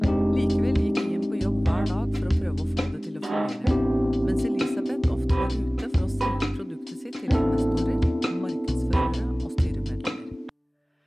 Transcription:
0.01 fingered electric bass F1, tine electric piano G#3 C4 D4, kick, closed hi-hat
0.06 tine electric piano D#4 G4
0.49 closed hi-hat
0.75 kick, closed hi-hat
0.95 cross-stick, closed hi-hat
1.22 closed hi-hat
1.41 fingered electric bass G#1, closed hi-hat
1.66 clean electric guitar G#3 D#4 G4, kick, closed hi-hat
1.86 closed hi-hat
2.14 cross-stick
2.31 fingered electric bass F1, kick, closed hi-hat
2.57 closed hi-hat
2.77 muted clean electric guitar stroke, cross-stick, closed hi-hat
3.03 closed hi-hat
3.23 clean electric guitar G#3 D#4 G4, closed hi-hat
3.48 cross-stick, closed hi-hat
3.64 fingered electric bass A1, tine electric piano B3 C4 D4, kick, closed hi-hat
3.69 tine electric piano E4 G4
4.13 closed hi-hat
4.38 closed hi-hat
4.59 cross-stick, closed hi-hat
4.85 closed hi-hat
5.03 fingered electric bass B1, kick, closed hi-hat
5.29 clean electric guitar C4 G4 B4, kick, closed hi-hat
5.49 closed hi-hat
5.78 cross-stick
5.94 fingered electric bass G1, kick, closed hi-hat
6.21 clean electric guitar C4 G4 B4, closed hi-hat
6.40 cross-stick, closed hi-hat
6.86 closed hi-hat
7.12 cross-stick, closed hi-hat
7.28 fingered electric bass A1, tine electric piano B3 C4 D4, kick, closed hi-hat
7.33 tine electric piano E4 A4
7.58 closed hi-hat
7.77 closed hi-hat
8.02 kick, closed hi-hat
8.22 cross-stick, closed hi-hat
8.49 closed hi-hat
8.68 fingered electric bass B1, closed hi-hat
8.93 clean electric guitar C4 G4 B4, kick, closed hi-hat
9.13 closed hi-hat
9.40 closed hi-hat
9.58 fingered electric bass G1, kick, closed hi-hat
9.85 closed hi-hat
10.04 muted clean electric guitar stroke, cross-stick, closed hi-hat
10.31 muted fingered electric bass stroke

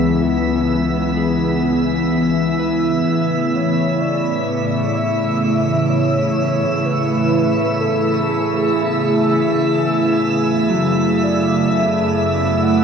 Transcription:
Already playing: cello section C#2, ambient pad C#3 E3 B3 E4, synth drone C#3 B3, clean electric guitar F#3 E4, soft synth lead G#4, synth texture E5 E6
0.22 soft synth lead B4, clean electric guitar E5
1.17 clean electric guitar G#4
2.60 clean electric guitar B4
3.07 cello section A2
3.55 soft synth lead C#5
4.01 soft synth lead D5
4.14 ambient pad A3
4.47 soft synth lead D5
4.98 soft synth lead E5
5.90 soft synth lead C#5
6.86 soft synth lead B4
7.81 soft synth lead A4
8.28 soft synth lead G#4
8.78 soft synth lead G#4
10.70 cello section F#2, clean electric guitar F#3
11.06 ambient pad F#3
11.23 soft synth lead D5
11.69 soft synth lead E5
11.99 ambient pad F#4
12.17 soft synth lead E5
12.63 soft synth lead F#5

